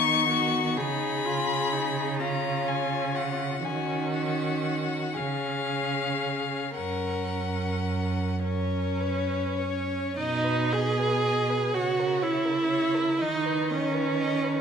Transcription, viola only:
0.00 0.79 B3 soft
0.77 1.27 D#4 medium
1.25 1.74 F4 soft
1.72 2.21 D#4 soft
2.20 3.64 C#4 soft
3.65 5.11 C#4 soft
5.16 6.73 C#4 soft
6.77 8.41 C#4 soft
8.44 10.13 C#4 medium
10.17 10.74 D#4 medium
10.73 11.75 G#4 medium
11.74 12.24 F#4 medium
12.23 13.23 E4 medium
13.21 13.73 D#4 medium
13.71 14.61 C#4 medium

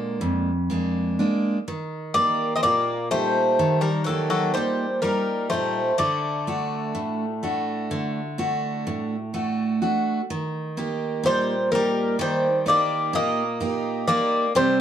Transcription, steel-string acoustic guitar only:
0.00 0.18 A#2 medium
0.00 0.50 G#3 soft
0.00 0.50 A#3 soft
0.00 0.50 D4 soft
0.21 1.15 F2 medium
0.70 1.18 G#3 soft
0.70 1.18 A#3 soft
0.70 1.18 D4 soft
1.19 1.57 G#3 soft
1.19 1.57 A#3 soft
1.19 1.57 D4 medium
1.68 2.61 D#3 medium
2.15 2.92 A#3 medium
2.15 2.92 D#4 soft
2.15 2.93 G4 medium
2.64 3.57 A#2 medium
3.12 3.89 G3 soft
3.12 3.89 D#4 soft
3.12 3.89 G4 medium
3.59 4.53 D#3 medium
4.08 4.85 A#3 soft
4.08 4.85 D#4 soft
4.08 4.85 G4 medium
4.57 5.50 A#2 medium
5.03 5.80 G3 soft
5.03 5.51 D#4 soft
5.03 5.52 G4 soft
5.52 5.91 A#2 medium
5.52 5.91 D#4 soft
5.52 5.91 G4 soft
6.00 6.93 D3 medium
6.47 7.24 A3 soft
6.47 7.24 D4 soft
6.47 7.25 F#4 medium
6.95 7.88 A2 medium
7.43 8.20 A3 soft
7.43 8.20 D4 soft
7.43 8.20 F#4 soft
7.91 8.84 D3 medium
8.38 9.15 A3 medium
8.38 9.15 D4 soft
8.38 9.15 F#4 medium
8.87 9.79 A2 medium
9.34 9.81 A3 soft
9.34 9.81 D4 soft
9.34 9.81 F#4 soft
9.82 10.20 A3 soft
9.82 10.20 D4 soft
9.82 10.20 F#4 medium
10.30 11.22 D#3 medium
10.77 11.53 A#3 medium
10.77 11.53 D#4 soft
10.77 11.53 G4 medium
11.23 12.16 A#2 medium
11.71 12.47 A#3 soft
11.71 12.48 D#4 soft
11.71 12.48 G4 soft
12.19 13.11 D#3 medium
12.66 13.42 A#3 medium
12.66 13.42 D#4 soft
12.66 13.42 G4 medium
13.13 14.05 A#2 medium
13.60 14.07 A#3 soft
13.60 14.08 D#4 soft
13.60 14.08 G4 soft
14.08 14.46 A#3 medium
14.08 14.46 D#4 medium
14.08 14.46 G4 soft
14.55 14.80 C3 medium

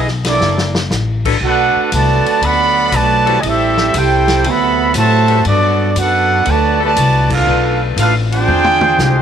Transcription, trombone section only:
0.26 0.72 E3 medium
0.26 0.73 A#3 medium
0.26 0.72 D4 medium
1.41 1.88 A3 medium
1.41 1.88 D4 medium
1.41 1.88 F#4 medium
1.92 2.41 D3 loud
1.92 2.41 F#3 loud
1.92 2.42 A3 loud
2.42 2.92 D3 loud
2.42 2.92 F#3 loud
2.42 2.93 B3 loud
2.93 3.39 D3 loud
2.93 3.39 F#3 loud
2.93 3.39 A3 medium
3.43 3.93 G3 medium
3.43 3.93 C4 medium
3.43 3.93 E4 medium
3.94 4.44 C4 medium
3.94 4.45 E4 medium
3.94 4.44 G4 medium
4.46 4.94 C3 loud
4.46 4.95 F#3 loud
4.46 4.96 B3 loud
4.95 5.42 C3 medium
4.95 5.42 F#3 loud
4.95 5.42 A3 loud
5.48 5.93 F#3 medium
5.48 5.93 B3 medium
5.48 5.93 D4 medium
5.97 6.47 B3 medium
5.97 6.46 D4 medium
5.97 6.46 F#4 medium
6.47 6.80 D3 medium
6.47 6.80 F#3 medium
6.47 6.81 A3 medium
6.82 7.28 D3 medium
6.82 7.28 F#3 medium
6.82 7.28 A3 medium
7.31 7.81 A3 medium
7.31 7.81 D4 medium
7.31 7.81 F4 medium
7.98 8.14 A3 medium
7.98 8.13 D4 medium
7.98 8.13 F4 medium
8.32 8.99 C4 loud
8.32 9.21 D4 loud
8.32 9.21 F4 loud
9.00 9.21 D3 medium
9.00 9.21 G#3 medium
9.00 9.21 C4 medium

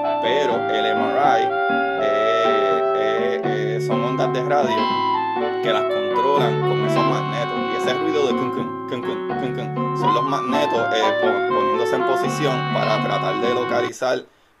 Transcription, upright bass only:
0.00 0.31 A1 medium
0.51 1.54 A1 medium
1.69 1.93 E2 medium
1.97 3.23 E2 medium
3.43 4.46 D2 medium
4.62 4.86 A1 medium
4.90 6.16 A1 medium
6.36 7.39 D2 loud
7.56 7.80 A1 medium
7.83 9.09 A1 medium
9.29 10.32 D2 medium
10.49 10.73 A1 medium
10.77 12.03 A1 medium
12.23 13.25 D2 medium
13.42 13.66 A1 medium
13.70 13.89 A1 medium

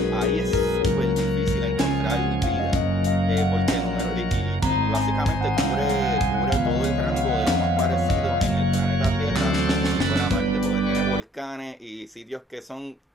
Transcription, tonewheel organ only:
0.00 0.82 G#3 medium
0.00 0.82 B3 medium
0.00 0.83 D#4 soft
0.00 0.82 G#4 medium
0.85 1.80 F#3 medium
0.85 1.80 A#3 soft
0.85 1.78 C#4 soft
0.85 1.80 A#4 medium
1.78 2.74 F3 medium
1.78 2.73 G#3 medium
1.78 2.71 C#4 medium
1.78 2.74 G#4 medium
2.73 4.59 F#3 medium
2.73 4.59 A#3 soft
2.73 4.59 C#4 soft
2.73 4.59 A#4 medium
4.64 6.49 G#3 medium
4.64 6.49 C4 soft
4.64 6.49 D#4 soft
4.64 4.70 B4 soft
4.71 6.52 C5 medium
6.54 8.39 G#3 soft
6.54 8.38 C#4 medium
6.54 6.60 E4 soft
6.54 8.39 B4 medium
6.61 8.42 F4 medium
8.40 9.35 A#3 medium
8.40 9.36 C#4 medium
8.40 9.33 F#4 medium
8.40 9.36 C#5 medium
9.02 9.36 A#4 medium
9.35 10.30 A3 medium
9.35 10.00 D4 medium
9.35 10.27 F#4 medium
9.35 10.27 A4 medium
9.35 10.01 C5 loud
10.01 10.91 D4 medium
10.01 10.59 B4 medium
10.31 11.20 D3 soft
10.31 11.20 G3 soft
10.31 11.20 B3 soft
10.87 10.94 C#5 soft
10.94 11.19 D5 medium

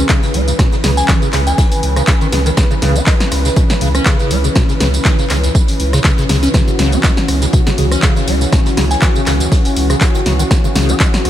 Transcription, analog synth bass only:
0.34 0.52 C#2 medium
0.84 1.02 C#2 loud
1.33 1.51 C#2 medium
1.83 2.01 C#2 loud
2.33 2.51 C#2 medium
2.82 3.00 C#2 loud
3.32 3.50 C#2 medium
3.81 3.99 C#2 loud
4.31 4.49 C#2 medium
4.80 4.98 C#2 loud
5.30 5.48 C#2 medium
5.80 5.98 C#2 medium
6.29 6.47 C#2 medium
6.79 6.97 C#2 loud
7.28 7.46 C#2 medium
7.78 7.96 C#2 loud
8.28 8.46 C#2 medium
8.77 8.95 C#2 loud
9.27 9.45 C#2 medium
9.76 9.94 C#2 medium
10.26 10.44 C#2 medium
10.76 10.93 C#2 loud
11.25 11.29 C#2 medium

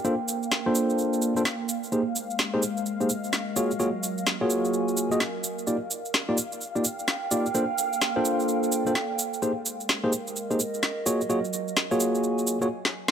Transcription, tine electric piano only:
0.05 0.14 A#3 medium
0.05 0.14 D4 medium
0.05 0.14 F4 medium
0.05 0.14 A4 medium
0.05 0.14 C5 medium
0.66 1.33 A#3 medium
0.66 1.33 D4 medium
0.66 1.33 F4 medium
0.66 1.33 A4 medium
0.66 1.33 C5 loud
1.37 1.42 A#3 medium
1.37 1.42 D4 medium
1.37 1.42 F4 medium
1.37 1.42 A4 medium
1.37 1.42 C5 medium
1.92 2.01 A#3 medium
1.92 2.01 D#4 medium
1.92 2.01 G4 medium
1.92 2.01 G#4 medium
1.92 2.01 C5 medium
2.54 2.62 A#3 medium
2.54 2.62 D#4 medium
2.54 2.62 G4 medium
2.54 2.62 G#4 medium
2.54 2.62 C5 medium
3.01 3.09 A#3 medium
3.01 3.09 D#4 medium
3.01 3.09 G4 medium
3.01 3.09 G#4 medium
3.01 3.09 C5 medium
3.56 3.71 A#3 medium
3.56 3.71 F4 medium
3.56 3.71 F#4 medium
3.56 3.71 G#4 medium
3.56 3.71 C#5 medium
3.80 3.89 A#3 medium
3.80 3.89 F4 medium
3.80 3.89 F#4 medium
3.80 3.89 G#4 medium
3.80 3.89 C#5 medium
4.41 5.08 A#3 medium
4.41 5.08 F4 medium
4.41 5.08 F#4 medium
4.41 5.08 G#4 medium
4.41 5.08 C#5 loud
5.12 5.20 A#3 medium
5.12 5.20 F4 medium
5.12 5.20 F#4 medium
5.12 5.20 G#4 medium
5.12 5.20 D#5 medium
5.67 5.76 A#3 medium
5.67 5.76 D#4 medium
5.67 5.76 F4 medium
5.67 5.76 G4 medium
5.67 5.76 D5 medium
6.29 6.37 A#3 medium
6.29 6.37 D#4 medium
6.29 6.37 F4 medium
6.29 6.37 G4 medium
6.29 6.37 D5 medium
6.76 6.84 A#3 medium
6.76 6.84 D#4 medium
6.76 6.84 F4 medium
6.76 6.84 G4 medium
6.76 6.84 D5 medium
7.31 7.46 A#3 medium
7.31 7.46 D#4 medium
7.31 7.46 F4 medium
7.31 7.46 G4 medium
7.31 7.46 D5 medium
7.55 7.64 A#3 medium
7.55 7.64 D4 medium
7.55 7.64 F4 medium
7.55 7.64 A4 medium
7.55 7.64 C5 medium
8.16 8.83 A#3 medium
8.16 8.83 D4 medium
8.16 8.83 F4 medium
8.16 8.83 A4 medium
8.16 8.83 C5 loud
8.87 8.92 A#3 medium
8.87 8.92 D4 medium
8.87 8.92 F4 medium
8.87 8.92 A4 medium
8.87 8.92 C5 medium
9.42 9.51 A#3 medium
9.42 9.51 D#4 medium
9.42 9.51 G4 medium
9.42 9.51 G#4 medium
9.42 9.51 C5 medium
10.04 10.12 A#3 medium
10.04 10.12 D#4 medium
10.04 10.12 G4 medium
10.04 10.12 G#4 medium
10.04 10.12 C5 medium
10.51 10.59 A#3 medium
10.51 10.59 D#4 medium
10.51 10.59 G4 medium
10.51 10.59 G#4 medium
10.51 10.59 C5 medium
11.06 11.20 A#3 medium
11.06 11.20 F4 medium
11.06 11.20 F#4 medium
11.06 11.20 G#4 medium
11.06 11.20 C#5 medium
11.30 11.39 A#3 medium
11.30 11.39 F4 medium
11.30 11.39 F#4 medium
11.30 11.39 G#4 medium
11.30 11.39 C#5 medium
11.91 12.58 A#3 medium
11.91 12.58 F4 medium
11.91 12.58 F#4 medium
11.91 12.58 G#4 medium
11.91 12.58 C#5 loud
12.62 12.67 A#3 medium
12.62 12.67 F4 medium
12.62 12.67 F#4 medium
12.62 12.67 G#4 medium
12.62 12.67 C#5 medium

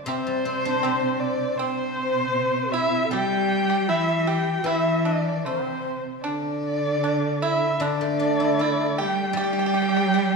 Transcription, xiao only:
0.07 1.56 C5 medium
1.59 2.75 C5 medium
2.74 3.06 E4 medium
3.05 3.13 A4 medium
3.12 3.90 G4 medium
3.88 4.29 E4 medium
4.28 4.68 G4 medium
4.66 5.18 E4 medium
5.44 6.00 C5 medium
6.24 7.44 D4 medium
7.42 7.75 E4 medium
7.75 7.83 E4 soft
7.82 8.98 D4 medium
8.98 9.35 G4 medium
9.37 10.36 G4 medium

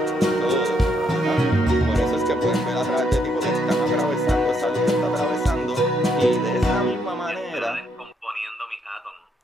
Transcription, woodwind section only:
0.00 1.94 D#2 medium
0.00 1.93 D#3 medium
0.00 1.94 F#4 medium
0.00 1.94 A#4 loud
1.95 6.43 B2 medium
1.95 6.43 F#3 medium
1.95 6.43 D#4 medium
1.95 6.43 B4 medium
6.60 6.88 B2 medium
6.60 6.88 F#3 medium
6.60 6.88 D#4 medium
6.60 6.89 B4 medium

